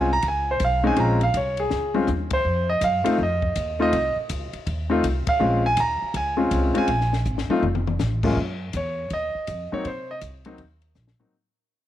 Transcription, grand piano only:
Already playing: G#5
0.13 A#5
0.28 G#5
0.51 C5
0.64 F5
0.83 G#3 C4 C#4 D#4 G#5
0.97 G#3 C4 C#4 F4 A#5
1.23 F5
1.37 C#5
1.60 G#4
1.94 G#3 C4 C#4 F4
2.33 C5
2.69 D#5
2.84 F5
3.04 A3 C4 D#4 F4
3.23 D#5
3.79 A3 C4 D#4 F4 D#5
4.90 A3 C4 D#4 F4
5.29 F5
5.39 G#3 C4 C#4 F4
5.66 G#5
5.80 A#5
6.17 G#5
6.37 G#3 C4 C#4 F4
6.74 G#3 C4 C#4 F4 G#5
7.50 A3 C4 D#4 F4
8.24 F#2 G#3 A#3 C#4 F4
8.77 C#5
9.13 D#5
9.72 F#3 A#3 C4 D#4 C#5
9.87 C5
10.11 D#5
10.46 F#3 A#3 C4 D#4
11.19 F#3 A#3 C4 D#4

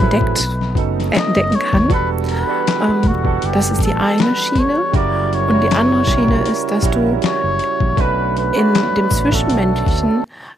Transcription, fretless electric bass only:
0.01 A1
0.40 B1
0.76 F#1
1.16 muted fretless electric bass stroke
1.36 F#1
1.74 D#2
1.91 E1
2.89 muted fretless electric bass stroke
3.04 E1
3.44 F#1
3.80 A1
4.94 F#1
6.08 B1
6.84 A#1
7.23 muted fretless electric bass stroke
7.44 F#1
7.81 A#1
7.98 B1
8.96 muted fretless electric bass stroke
9.12 A1
9.51 B1
9.87 D2

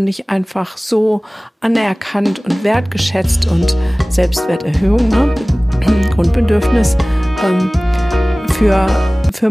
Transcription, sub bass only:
3.25 D#2
3.63 B1
4.00 A#1
4.75 A#1
5.13 B1
5.49 A#1
5.88 C#2
6.25 D#2
6.63 B1
6.99 A#1
7.75 A#1
8.13 B1
8.49 A#1
8.88 B1
9.25 C#2

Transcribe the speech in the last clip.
nicht einfach so anerkannt und wertgeschätzt und Selbstwerterhöhung, ne, Grundbedürfnis ähm, für, für